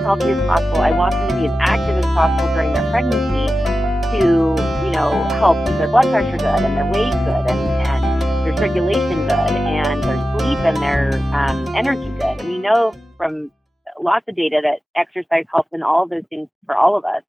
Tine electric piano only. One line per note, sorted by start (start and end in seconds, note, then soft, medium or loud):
0.00 0.17 D5 medium
0.20 0.37 C5 medium
0.38 0.57 C5 medium
0.56 0.94 D5 loud
0.92 1.26 F5 loud
1.28 1.98 E5 loud
2.20 2.39 G5 loud
2.38 2.76 E5 loud
2.74 3.12 D5 medium
3.11 3.45 C5 medium
3.47 3.65 D5 medium
3.65 3.84 E5 loud
3.84 4.22 F5 medium
4.20 4.89 E5 medium
5.12 5.31 G5 loud
5.30 5.67 E5 loud
5.66 6.04 D5 medium
6.03 6.20 C5 medium
6.21 6.29 C5 medium
6.39 6.58 D5 medium
6.57 6.76 E5 medium
6.76 7.13 F5 medium
7.12 7.81 E5 medium
8.03 8.11 G5 medium
8.21 8.55 E5 medium
8.58 8.95 D5 medium
8.94 9.31 C5 medium
9.30 9.67 F5 loud
9.66 9.83 G5 medium
9.84 10.01 D5 medium
10.02 10.53 E5 medium